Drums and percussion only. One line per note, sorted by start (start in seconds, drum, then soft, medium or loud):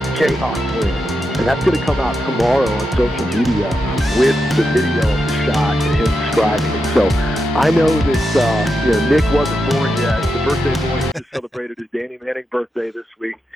0.04 closed hi-hat medium
0.16 closed hi-hat medium
0.28 snare loud
0.28 closed hi-hat medium
0.55 closed hi-hat medium
0.69 snare soft
0.82 kick loud
0.82 closed hi-hat medium
1.09 closed hi-hat medium
1.22 closed hi-hat medium
1.35 snare medium
1.35 closed hi-hat medium
1.61 closed hi-hat medium
1.75 closed hi-hat medium
1.88 kick loud
1.88 closed hi-hat medium
2.14 closed hi-hat medium
2.40 snare loud
2.40 closed hi-hat medium
2.66 closed hi-hat medium
2.80 closed hi-hat medium
2.92 kick loud
2.92 closed hi-hat medium
3.19 closed hi-hat medium
3.32 closed hi-hat medium
3.45 snare medium
3.45 closed hi-hat medium
3.71 kick medium
3.71 closed hi-hat medium
3.98 kick loud
3.98 open hi-hat medium
3.98 crash loud
4.24 open hi-hat medium
4.51 snare loud
4.51 open hi-hat medium
4.77 open hi-hat medium
5.02 kick loud
5.02 open hi-hat medium
5.29 open hi-hat medium
5.54 snare loud
5.54 open hi-hat medium
5.81 open hi-hat medium
5.93 kick medium
6.06 kick loud
6.06 open hi-hat medium
6.33 snare soft
6.33 open hi-hat medium
6.58 snare loud
6.58 open hi-hat medium
6.84 open hi-hat medium
7.10 kick loud
7.10 open hi-hat medium
7.36 open hi-hat medium
7.63 snare loud
7.63 open hi-hat loud
7.88 open hi-hat medium
8.01 kick medium
8.14 kick loud
8.14 crash loud
8.41 snare soft
8.41 open hi-hat medium
8.67 snare loud
8.67 open hi-hat medium
8.93 open hi-hat medium
9.18 kick loud
9.18 open hi-hat medium
9.46 open hi-hat medium
9.71 snare loud
9.71 open hi-hat medium
9.97 open hi-hat medium
10.10 kick medium
10.23 kick medium
10.23 open hi-hat medium
10.50 snare soft
10.50 open hi-hat medium
10.75 snare loud
10.75 open hi-hat medium
11.01 open hi-hat medium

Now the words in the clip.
Jayhawks win. And that's going to come out tomorrow on social media with the video of the shot and him describing it. So I know that uh, you know Nick wasn't born yet. The birthday boy who just celebrated his Danny Manning birthday this week.